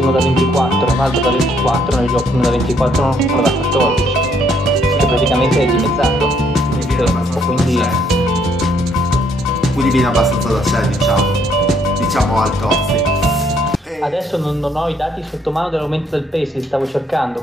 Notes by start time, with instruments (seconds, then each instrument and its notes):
Already playing: fingered electric bass F2, steel-string acoustic guitar F2 C3 F3 A3 C4, clean electric guitar G4
0.03 steel-string acoustic guitar F4, closed hi-hat, low agogo
0.12 high conga
0.18 fingered electric bass F2, steel-string acoustic guitar F3, clean electric guitar A4, closed hi-hat, maracas
0.29 low conga
0.36 fingered electric bass F2, clean electric guitar G4, snare, closed hi-hat, low agogo
0.53 steel-string acoustic guitar C3, closed hi-hat, low conga, maracas
0.71 fingered electric bass G2, steel-string acoustic guitar C4, clean electric guitar A4, closed hi-hat, low agogo
0.87 fingered electric bass C2, steel-string acoustic guitar C3 G3 C4 E4, kick, crash, high conga, low conga, low agogo, maracas
1.06 steel-string acoustic guitar G3, closed hi-hat
1.14 clean electric guitar F4, low conga, maracas
1.23 steel-string acoustic guitar E3 C4, clean electric guitar E4, closed hi-hat, low agogo
1.30 clean electric guitar F4, high conga, maracas
1.39 fingered electric bass C2, steel-string acoustic guitar C4, clean electric guitar E4, snare, closed hi-hat, low conga, maracas
1.49 clean electric guitar G#4, maracas
1.57 steel-string acoustic guitar G2 G3, clean electric guitar G4, closed hi-hat, low agogo
1.66 low conga, maracas
1.74 steel-string acoustic guitar E4, closed hi-hat, high conga, low conga, low agogo
1.91 fingered electric bass C2, steel-string acoustic guitar C3 G3 C4 E4, kick, closed hi-hat, maracas
2.00 low conga
2.08 steel-string acoustic guitar G3, closed hi-hat, low agogo
2.17 high conga, maracas
2.26 fingered electric bass C2, steel-string acoustic guitar E3 E4, closed hi-hat
2.34 low conga
2.42 fingered electric bass C2, steel-string acoustic guitar C3, snare, closed hi-hat, low conga, low agogo, maracas
2.53 maracas
2.60 steel-string acoustic guitar B2, closed hi-hat, high conga, low conga
2.70 maracas
2.77 fingered electric bass D2, steel-string acoustic guitar A2, kick, closed hi-hat, low agogo
2.87 maracas
2.94 fingered electric bass G1, steel-string acoustic guitar G2 B3 D4 G4, kick, closed hi-hat, high conga, low conga, low agogo, maracas
3.12 steel-string acoustic guitar B3, closed hi-hat
3.19 clean electric guitar C#4, low conga, maracas
3.28 steel-string acoustic guitar D3 G4, clean electric guitar D4, closed hi-hat, low agogo
3.37 high conga, maracas
3.45 fingered electric bass G1, steel-string acoustic guitar D4, clean electric guitar G4, snare, closed hi-hat, low conga, maracas
3.55 clean electric guitar E4, maracas
3.63 steel-string acoustic guitar G2 B3, clean electric guitar F4, closed hi-hat, low agogo
3.72 clean electric guitar G4, low conga, maracas
3.80 steel-string acoustic guitar G4, clean electric guitar A4, closed hi-hat, high conga, low conga, low agogo
3.90 clean electric guitar B4
3.97 fingered electric bass G1, steel-string acoustic guitar B3 D4 G4, clean electric guitar B4, muted steel-string acoustic guitar stroke, kick, closed hi-hat, maracas
4.05 clean electric guitar C5, low conga
4.14 steel-string acoustic guitar B3, clean electric guitar E5, closed hi-hat, low conga, low agogo
4.23 clean electric guitar C5, high conga, maracas
4.32 fingered electric bass G1, steel-string acoustic guitar D3 G4, clean electric guitar B4, closed hi-hat
4.40 clean electric guitar D5, low conga
4.48 fingered electric bass G1, steel-string acoustic guitar A2, clean electric guitar E5, snare, closed hi-hat, low conga, low agogo, maracas
4.58 clean electric guitar C#5, maracas
4.66 steel-string acoustic guitar B2, clean electric guitar D5, closed hi-hat, high conga, low conga
4.75 clean electric guitar G4, maracas
4.83 fingered electric bass G1, steel-string acoustic guitar C3, clean electric guitar B4, kick, closed hi-hat, low agogo
4.92 clean electric guitar D5, maracas
4.99 fingered electric bass D2, steel-string acoustic guitar D3 D4 F4, clean electric guitar F5, kick, closed hi-hat, high conga, low conga, low agogo, maracas
5.09 clean electric guitar E5
5.17 steel-string acoustic guitar D4, clean electric guitar D5, closed hi-hat
5.26 clean electric guitar C5, low conga, maracas
5.34 steel-string acoustic guitar A3 F4, clean electric guitar B4, closed hi-hat, low agogo
5.42 clean electric guitar A4, high conga, maracas
5.51 fingered electric bass D2, steel-string acoustic guitar F4, clean electric guitar G4, snare, closed hi-hat, low conga, maracas
5.60 clean electric guitar F#4, maracas
5.68 steel-string acoustic guitar A2, clean electric guitar F4, closed hi-hat, low agogo
5.73 muted steel-string acoustic guitar stroke
5.77 clean electric guitar A3, low conga, maracas
5.85 steel-string acoustic guitar F4, closed hi-hat, high conga, low conga, low agogo
6.03 fingered electric bass D2, steel-string acoustic guitar D3 D4 F4, clean electric guitar B4, kick, closed hi-hat, maracas
6.12 low conga
6.20 steel-string acoustic guitar D4, clean electric guitar A4, closed hi-hat, low conga, low agogo
6.29 high conga, maracas
6.38 fingered electric bass D2, steel-string acoustic guitar A3 F4, closed hi-hat
6.46 low conga
6.55 fingered electric bass D2, steel-string acoustic guitar C3, snare, closed hi-hat, low conga, low agogo, maracas
6.65 maracas
6.72 steel-string acoustic guitar D3, closed hi-hat, high conga, low conga
6.82 maracas
6.90 fingered electric bass C2, steel-string acoustic guitar E3, kick, closed hi-hat, low agogo
6.99 maracas
7.06 fingered electric bass F2, steel-string acoustic guitar F2 A3 C4, kick, closed hi-hat, high conga, low conga, low agogo, maracas
7.11 steel-string acoustic guitar F4
7.26 steel-string acoustic guitar A3, closed hi-hat
7.32 low conga, maracas
7.41 steel-string acoustic guitar F4, muted steel-string acoustic guitar stroke, closed hi-hat, low agogo
7.50 high conga
7.58 fingered electric bass F2, steel-string acoustic guitar C4, snare, closed hi-hat, low conga, maracas
7.66 low conga, maracas
7.76 steel-string acoustic guitar C3 A3, closed hi-hat, low agogo
7.83 maracas
7.92 steel-string acoustic guitar F4, snare, closed hi-hat, high conga, low conga, low agogo, maracas
8.09 steel-string acoustic guitar F2 A3 C4 F4, fingered electric bass F2, clean electric guitar B4, kick, closed hi-hat, maracas
8.18 low conga
8.27 steel-string acoustic guitar A3, clean electric guitar A4, closed hi-hat, low agogo
8.35 high conga, maracas
8.44 fingered electric bass F2, steel-string acoustic guitar F3, muted steel-string acoustic guitar stroke, closed hi-hat, high conga, maracas
8.52 maracas
8.59 fingered electric bass F2, steel-string acoustic guitar C4, snare, closed hi-hat, high conga, low agogo, maracas
8.78 steel-string acoustic guitar A3, muted steel-string acoustic guitar stroke, closed hi-hat, low conga, maracas
8.86 maracas
8.94 fingered electric bass F2, steel-string acoustic guitar F4, closed hi-hat, low conga, low agogo
9.05 maracas
9.11 fingered electric bass C2, steel-string acoustic guitar G3 C4 E4, muted steel-string acoustic guitar stroke, kick, closed hi-hat, high conga, low conga, low agogo, maracas
9.29 steel-string acoustic guitar G3, closed hi-hat
9.39 low conga, maracas
9.45 steel-string acoustic guitar E3 E4, closed hi-hat, low agogo
9.55 high conga, maracas
9.63 fingered electric bass C2, steel-string acoustic guitar C4, snare, closed hi-hat, low conga, maracas
9.73 maracas
9.80 steel-string acoustic guitar G2 G3, closed hi-hat, low agogo
9.90 low conga, maracas
9.98 steel-string acoustic guitar E4, snare, closed hi-hat, high conga, low conga, low agogo
10.14 fingered electric bass C2, steel-string acoustic guitar C3 G3 C4 E4, clean electric guitar D5, kick, closed hi-hat, maracas
10.24 low conga
10.31 steel-string acoustic guitar G3, muted clean electric guitar stroke, closed hi-hat, low conga, low agogo
10.41 high conga, maracas
10.49 fingered electric bass C2, steel-string acoustic guitar E3 E4, closed hi-hat
10.58 low conga
10.65 fingered electric bass C2, steel-string acoustic guitar C4, snare, closed hi-hat, low agogo, maracas
10.76 maracas
10.83 steel-string acoustic guitar G3, muted steel-string acoustic guitar stroke, closed hi-hat, high conga, low conga
10.93 maracas
11.00 fingered electric bass C2, steel-string acoustic guitar E4, clean electric guitar D5, kick, closed hi-hat, low agogo
11.10 maracas
11.16 fingered electric bass G1, steel-string acoustic guitar G2 B3 D4 G4, clean electric guitar B4, kick, closed hi-hat, high conga, low conga, low agogo, maracas
11.34 steel-string acoustic guitar B3, clean electric guitar C5, closed hi-hat
11.44 low conga, maracas
11.50 clean electric guitar D5, closed hi-hat, low agogo
11.59 steel-string acoustic guitar G4, high conga, maracas
11.68 fingered electric bass G1, steel-string acoustic guitar D4, snare, closed hi-hat, low conga, maracas
11.79 maracas
11.85 steel-string acoustic guitar G2 B3, closed hi-hat, low agogo
11.95 low conga, maracas
12.02 steel-string acoustic guitar G4, closed hi-hat, high conga, low agogo
12.20 fingered electric bass G1, steel-string acoustic guitar G2 B3 D4 G4, kick, closed hi-hat, maracas
12.28 low conga
12.36 steel-string acoustic guitar B3, closed hi-hat, low agogo
12.46 high conga, maracas
12.52 fingered electric bass G1, steel-string acoustic guitar D3 E4, closed hi-hat
12.63 muted steel-string acoustic guitar stroke, low conga
12.70 fingered electric bass G1, steel-string acoustic guitar D4, clean electric guitar E5, snare, closed hi-hat, low agogo, maracas
12.82 maracas
12.88 steel-string acoustic guitar G2, clean electric guitar D5, closed hi-hat, high conga, low conga
12.98 maracas
13.05 fingered electric bass G1, steel-string acoustic guitar G4, clean electric guitar E5, kick, closed hi-hat, low agogo
13.15 maracas
13.22 fingered electric bass D2, steel-string acoustic guitar D3 D4 F4, clean electric guitar F5, kick, closed hi-hat, high conga, low conga, low agogo, maracas
13.40 steel-string acoustic guitar D4, closed hi-hat
13.49 low conga, maracas
13.56 steel-string acoustic guitar A3 F4, closed hi-hat, low agogo
13.66 high conga, maracas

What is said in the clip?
uno da 24 e un altro da 24, ne giochi uno da 24 e uno da 14, Sì, che praticamente è dimezzato. quindi viene tempo, abbastanza quindi- da sé. Quindi viene abbastanza da sé, diciamo. Diciamo al Tozzi. E- Adesso non, non ho i dati sotto mano dell'aumento del pace, li stavo cercando,